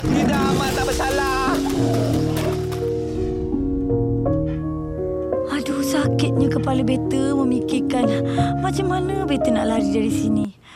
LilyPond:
\new Staff \with { instrumentName = "Felt piano" } { \time 6/8 \key ees \dorian \tempo 4. = 58 << { r2. | r2 r8 bes'8 | des''4. c''4. | bes'2~ bes'8 des''8 |
f''4. ees''4. | } \\ { ees,8 ges'8 bes'8 ges'8 des'8 bes,8 | ees,8 ges'8 bes'8 ges'8 des'8 bes,8 | ees,8 ees'8 ges'8 ees'8 des'8 bes,8 | ees,8 ees'8 ges'8 ees'8 des'8 bes,8 |
des,8 ees'8 aes'8 ees'8 des'8 aes,8 | } >> }